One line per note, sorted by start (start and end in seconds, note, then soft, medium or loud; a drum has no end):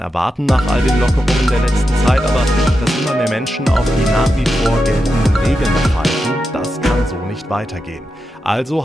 0.49 0.76 G#1 loud
0.49 3.63 F#3 medium
0.49 0.76 G#3 medium
0.49 3.63 B3 medium
0.49 0.76 D#4 medium
0.49 3.63 G#4 medium
0.49 0.76 A#4 medium
0.49 0.76 B4 medium
0.49 0.76 F#5 medium
0.49 0.61 F#5 loud
0.49 kick loud
0.49 closed hi-hat medium
0.59 high woodblock medium
0.69 closed hi-hat medium
0.78 1.06 G#1 loud
0.78 1.06 G#3 medium
0.78 1.06 D#4 medium
0.78 1.06 A#4 medium
0.78 1.06 B4 medium
0.78 1.06 F#5 loud
0.88 1.07 F#5 medium
0.88 closed hi-hat medium
1.08 2.06 G#1 medium
1.08 2.05 D#4 medium
1.08 2.05 F#5 loud
1.08 kick medium
1.08 closed hi-hat medium
1.28 snare loud
1.28 closed hi-hat medium
1.48 closed hi-hat medium
1.48 high woodblock medium
1.58 1.70 D#5 medium
1.68 closed hi-hat medium
1.88 closed hi-hat medium
2.08 2.35 G#1 loud
2.08 2.35 G#3 medium
2.08 2.35 D#4 medium
2.08 2.35 A#4 medium
2.08 2.35 B4 medium
2.08 2.35 F#5 loud
2.08 kick loud
2.08 closed hi-hat medium
2.18 2.36 D#5 medium
2.18 high woodblock medium
2.27 closed hi-hat medium
2.37 2.65 G#1 loud
2.37 2.65 G#3 loud
2.37 2.65 D#4 loud
2.37 2.65 A#4 loud
2.37 2.65 B4 loud
2.37 2.65 G#5 loud
2.47 2.66 D#5 loud
2.47 closed hi-hat medium
2.57 snare soft
2.67 2.75 G#1 loud
2.67 2.77 G#3 medium
2.67 2.77 D#4 medium
2.67 2.76 A#4 medium
2.67 2.77 B4 medium
2.67 2.77 F#5 loud
2.67 kick loud
2.67 closed hi-hat medium
2.67 high woodblock medium
2.87 snare loud
2.87 closed hi-hat medium
3.07 3.25 D#5 loud
3.07 closed hi-hat medium
3.27 closed hi-hat medium
3.47 closed hi-hat medium
3.66 3.94 D#1 medium
3.66 3.94 D#3 medium
3.66 6.81 C#4 medium
3.66 3.94 D#4 medium
3.66 5.24 G4 medium
3.66 3.94 G4 medium
3.66 3.94 C#5 medium
3.66 3.79 E5 loud
3.66 3.94 E5 medium
3.66 kick loud
3.66 closed hi-hat medium
3.76 high woodblock medium
3.85 3.92 C#4 medium
3.85 3.93 E4 medium
3.85 3.93 G4 medium
3.85 3.93 A#4 loud
3.85 closed hi-hat medium
3.96 4.24 D#1 loud
3.96 4.24 D#3 medium
3.96 4.24 D#4 medium
3.96 4.24 G4 medium
3.96 4.24 C#5 medium
3.96 4.24 E5 loud
4.06 4.25 E5 loud
4.06 closed hi-hat medium
4.15 4.22 C#4 medium
4.15 4.22 E4 medium
4.15 4.23 G4 medium
4.15 4.23 A#4 loud
4.26 5.23 D#1 loud
4.26 5.23 D#3 medium
4.26 5.23 D#4 medium
4.26 5.23 G4 medium
4.26 5.23 C#5 medium
4.26 5.23 E5 loud
4.26 kick medium
4.26 closed hi-hat medium
4.45 4.73 C#4 loud
4.45 4.73 E4 medium
4.45 4.74 G4 medium
4.45 4.74 A#4 loud
4.45 snare loud
4.45 closed hi-hat medium
4.66 closed hi-hat medium
4.66 high woodblock medium
4.75 5.03 C#4 medium
4.75 5.03 E4 medium
4.75 5.03 G4 medium
4.75 5.04 A#4 medium
4.75 4.88 C#5 loud
4.86 closed hi-hat medium
5.05 5.42 C#4 medium
5.05 5.43 D#4 medium
5.05 5.43 F#4 medium
5.05 5.43 A#4 medium
5.05 closed hi-hat medium
5.25 5.53 D#1 loud
5.25 5.53 D#3 medium
5.25 6.83 D#3 medium
5.25 5.53 D#4 medium
5.25 6.83 F#4 medium
5.25 5.53 A#4 medium
5.25 5.53 C#5 medium
5.25 5.53 F#5 loud
5.25 kick loud
5.25 closed hi-hat medium
5.35 5.54 C#5 loud
5.35 high woodblock medium
5.44 5.51 C#4 medium
5.44 5.51 D#4 medium
5.44 5.52 F#4 medium
5.44 5.52 A#4 loud
5.44 kick medium
5.44 closed hi-hat medium
5.55 5.83 D#1 loud
5.55 5.83 D#3 loud
5.55 5.83 D#4 loud
5.55 5.83 A#4 loud
5.55 5.83 C#5 medium
5.55 5.83 G#5 loud
5.65 5.84 C#5 loud
5.65 closed hi-hat medium
5.74 5.81 C#4 loud
5.74 5.81 D#4 medium
5.74 5.82 F#4 medium
5.74 5.82 A#4 loud
5.74 snare soft
5.85 5.92 D#1 medium
5.85 5.94 D#3 medium
5.85 5.94 D#4 medium
5.85 5.94 C#5 medium
5.85 5.94 F#5 loud
5.85 kick loud
5.85 closed hi-hat medium
5.85 high woodblock medium
6.04 6.32 C#4 loud
6.04 6.32 D#4 medium
6.04 6.33 F#4 medium
6.04 6.33 A#4 loud
6.04 snare loud
6.04 closed hi-hat medium
6.25 6.43 A#4 loud
6.25 closed hi-hat medium
6.45 closed hi-hat medium
6.54 6.64 C#4 medium
6.54 6.65 D#4 medium
6.54 6.65 F#4 medium
6.54 6.65 C#5 medium
6.64 closed hi-hat medium
6.81 7.03 G#1 loud
6.81 6.99 G#3 medium
6.81 6.98 B3 medium
6.81 6.99 D#4 medium
6.81 6.99 A#4 medium
6.81 6.99 B4 medium
6.81 6.99 F#5 medium
6.81 snare loud
6.81 clap medium
6.85 7.00 F#4 medium
6.85 7.01 A#4 medium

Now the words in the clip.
erwarten nach all den Lockerungen der letzten Zeit, aber dass immer mehr Menschen auf die nach wie vor geltenden Regeln pfeifen, das kann so nicht weitergehen. Also